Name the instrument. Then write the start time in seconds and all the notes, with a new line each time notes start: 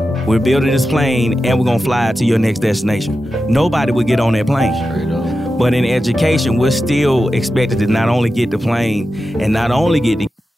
felt piano
Already playing: F2 D5
0.09 C3
0.26 A3
0.43 C4
0.61 G4
0.68 C5
0.77 C4
0.95 C3 A4
1.13 A3
1.30 C3
1.47 G2 B4
1.67 D3
1.83 G3
2.02 B3
2.20 D4
2.38 B3
2.56 D3
2.72 G3
2.90 D3
3.07 D2
3.26 A2
3.34 C5
3.43 A3
3.59 D4
3.76 A3
3.82 D5
3.92 D4
4.10 A2 E5
4.28 A3
4.44 A2
4.60 E2 G5
4.80 E3
4.95 G3
5.12 C4
5.30 D4
5.46 C4
5.63 E3
5.80 G3
5.97 E3
6.14 F2 D5
6.31 C3
6.48 G3
6.63 A3 C5
6.83 F4
7.01 A3
7.17 C3 A4
7.35 G3
7.53 C3
7.71 G2 G4
7.89 D3
8.07 G3
8.25 B3
8.43 D4
8.61 B3
8.80 D3
9.00 G3
9.18 D3
9.34 D2 A4
9.52 A2
9.70 A3
9.86 D4 B4
10.04 E4
10.22 D4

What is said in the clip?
we're building this plane and we're gonna fly it to your next destination," nobody would get on that plane. Straight up. But in education, we're still expected to not only get the plane and not only get the